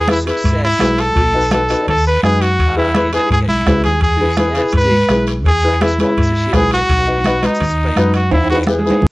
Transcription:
Already playing: fingered electric bass E2
0.07 upright piano E4 G#4 B4, trumpet E4, bombo rim, high conga, high timbale, short guiro
0.26 upright piano E4 G#4 B4, trumpet E4, high timbale, short guiro
0.44 fingered electric bass G#2, bombo low, high conga, high timbale, long guiro
0.64 trumpet E4
0.79 fingered electric bass B1, upright piano E4 G#4 B4, bombo rim, high conga, high timbale, low timbale, short guiro
0.98 trumpet A4, high timbale, short guiro
1.15 fingered electric bass B1, bombo low, high conga, high timbale, long guiro
1.34 upright piano D#4 F#4 B4
1.51 upright piano D#4 F#4 B4, trumpet A4, bombo rim, high conga, high timbale, short guiro
1.69 upright piano D#4 F#4 B4, high timbale, short guiro
1.87 fingered electric bass D#2, trumpet A4, bombo low, high conga, high timbale, long guiro
2.07 trumpet B4
2.23 fingered electric bass F#2, upright piano D#4 F#4 B4, trumpet G#4, bombo rim, high conga, high timbale, short guiro
2.41 trumpet F#4, high timbale, short guiro
2.59 fingered electric bass E2, bombo low, high conga, high timbale, long guiro
2.75 upright piano E4 G#4 B4, trumpet E4
2.94 upright piano E4 G#4 B4, bombo rim, high conga, high timbale, short guiro
3.12 upright piano E4 G#4 B4, trumpet G#4, high timbale, short guiro
3.30 fingered electric bass G#2, trumpet G#4, bombo low, high conga, high timbale, long guiro
3.48 fingered electric bass B1, trumpet E4, high conga
3.66 fingered electric bass C#2, upright piano E4 G#4 B4, bombo low, bombo rim, high conga, high timbale, low timbale, short guiro
3.84 fingered electric bass D#2, trumpet G#4, high timbale, short guiro
4.01 fingered electric bass E2, trumpet G#4, bombo low, high conga, high timbale, long guiro
4.20 upright piano E4 G#4 B4
4.37 upright piano E4 G#4 B4, trumpet G#4, bombo rim, high conga, high timbale, short guiro
4.55 upright piano E4 G#4 B4, high timbale, short guiro
4.73 fingered electric bass G#2, trumpet B4, bombo low, high conga, high timbale, long guiro
4.91 high conga
5.09 fingered electric bass B1, upright piano E4 G#4 B4, bombo rim, high conga, high timbale, short guiro
5.27 high timbale, short guiro
5.45 fingered electric bass E2, trumpet G#4, bombo low, high conga, high timbale, long guiro
5.63 upright piano E4 G#4 B4
5.81 upright piano E4 G#4 B4, trumpet E4, bombo rim, high conga, high timbale, short guiro
5.98 upright piano E4 G#4 B4, trumpet E4, high conga, high timbale, short guiro
6.17 fingered electric bass G#2, bombo low, high timbale, long guiro
6.53 fingered electric bass B1, upright piano E4 G#4 B4, trumpet G#4, bombo low, bombo rim, high conga, high timbale, low timbale, short guiro
6.71 trumpet F#4, high timbale, short guiro
6.89 fingered electric bass B1, bombo low, high conga, high timbale, long guiro
7.07 upright piano D#4 F#4 B4
7.24 upright piano D#4 F#4 B4, bombo rim, high conga, high timbale, short guiro
7.42 upright piano D#4 F#4 B4, trumpet D#4, high conga, high timbale, short guiro
7.60 fingered electric bass D#2, bombo low, high conga, high timbale, long guiro
7.96 fingered electric bass F#2, upright piano D#4 F#4 B4, bombo rim, high conga, high timbale, short guiro
8.14 trumpet F#4, high timbale, short guiro
8.31 fingered electric bass E2, trumpet E4, bombo low, high conga, high timbale, long guiro
8.44 high timbale
8.50 upright piano E4 G#4 B4, trumpet F#4
8.55 high timbale
8.67 upright piano E4 G#4 B4, trumpet G#4, bombo rim, high conga, short guiro
8.79 high conga
8.85 upright piano E4 G#4 B4, short guiro
8.90 high conga, high timbale
9.02 fingered electric bass G#2, bombo low, low conga

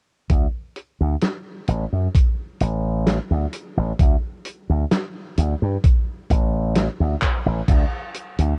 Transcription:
0.30 slap bass D2, kick, closed hi-hat
0.76 closed hi-hat
1.01 slap bass D2
1.21 snare, closed hi-hat
1.68 slap bass A1, closed hi-hat
1.92 slap bass F#2
2.15 kick, closed hi-hat
2.60 slap bass A1, closed hi-hat
3.06 snare, closed hi-hat
3.31 slap bass D2
3.53 closed hi-hat
3.77 slap bass A1
3.99 slap bass D2, kick, closed hi-hat
4.45 closed hi-hat
4.69 slap bass D2
4.91 snare, closed hi-hat
5.37 slap bass D2, closed hi-hat
5.62 slap bass G2
5.84 kick, closed hi-hat
6.30 slap bass A1, kick, closed hi-hat
6.75 snare, closed hi-hat
7.00 slap bass D2
7.22 kick, clap, closed hi-hat
7.46 slap bass A1
7.68 slap bass D2, kick, closed hi-hat, crash
8.15 closed hi-hat
8.39 slap bass D2, closed hi-hat

